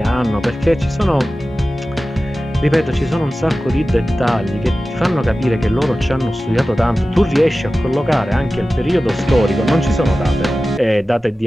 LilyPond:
<<
  \new Staff \with { instrumentName = "Clean electric guitar" } { \time 4/4 \key des \major \tempo 4 = 156 <des f aes des' f'>8 des'8 aes8 des'8 f8 f'8 aes8 des'8 | <des f'>8 des'8 aes8 des'8 f8 f'8 aes8 bes,8 | <bes, f'>8 des'8 aes8 des'8 f8 f'8 aes8 des'8 | <bes, f'>8 des'8 aes8 des'8 f8 f'8 aes8 bes,8 |
<bes, f'>8 des'8 bes8 des'8 ges8 f'8 bes8 des'8 | <bes, f'>8 des'8 bes8 des'8 ges8 f'8 bes8 des'8 | <des f'>8 aes8 f'8 des'8 f8 f'8 des'8 aes8 | }
  \new Staff \with { instrumentName = "Clean electric guitar" } { \time 4/4 \key des \major r1 | r1 | r1 | r1 |
r1 | r1 | <des f aes des' f'>8 <aes des' f'>8 <f aes des' f'>8 <aes des' f'>8 <des f aes des' f'>8 <aes des' f'>8 <f aes des' f'>8 <aes des' f'>8 | }
  \new Staff \with { instrumentName = "Picked electric bass" } { \clef bass \time 4/4 \key des \major des,8 r16 des,8 r16 des,8 des,8 des,8 ees,8 c,8 | des,8 r16 des,8 r16 des,8 des,8 des,8 ees,8 bes,,8~ | bes,,8 r16 bes,,8 r16 bes,,8 bes,,8 bes,,8 bes,,8 aes,,8 | bes,,8 r16 bes,,8 r16 bes,,8 bes,,8 bes,,8 c,8 bes,,8~ |
bes,,8 r16 bes,,8 r16 bes,,8 bes,,8 bes,,8 bes,,8 aes,,8 | bes,,8 r16 bes,,8 r16 bes,,8 bes,,8 bes,,8 c,8 c,8 | des,8 des,8 des,8 des,8 des,8 des,8 c,8 c,8 | }
  \new DrumStaff \with { instrumentName = "Drums" } \drummode { \time 4/4 <hh bd>8 hh8 <hh sn>8 <hh bd sn>8 <hh bd>8 <hh bd>8 <hh sn>8 hh8 | <hh bd>8 hh8 <hh sn>8 <hh bd>8 hh8 <hh bd>8 <hh sn>8 <hho bd>8 | hh8 hh8 <hh sn>8 <hh bd sn>8 <hh bd>8 <hh bd>8 <hh sn>8 hh8 | <hh bd>8 hh8 <hh sn>8 <hh bd>8 hh8 <hh bd>8 <hh sn>8 <hh bd>8 |
hh8 hh8 <hh sn>8 <hh bd sn>8 <hh bd>8 <hh bd>8 <hh sn>8 hh8 | <hh bd>8 hh8 <hh sn>8 <hh bd>8 hh8 <hh bd>8 <hh sn>8 <hho sn>16 sn16 | <cymc hho bd>8 hho8 <hho sn>8 <hho bd>8 <hho bd>8 <hho bd>8 <hho sn>8 hho8 | }
>>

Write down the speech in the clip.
hanno perché ci sono ripeto, ci sono un sacco di dettagli che ti fanno capire che loro ci hanno studiato tanto. Tu riesci a collocare anche il periodo storico, non ci sono date, eh, date di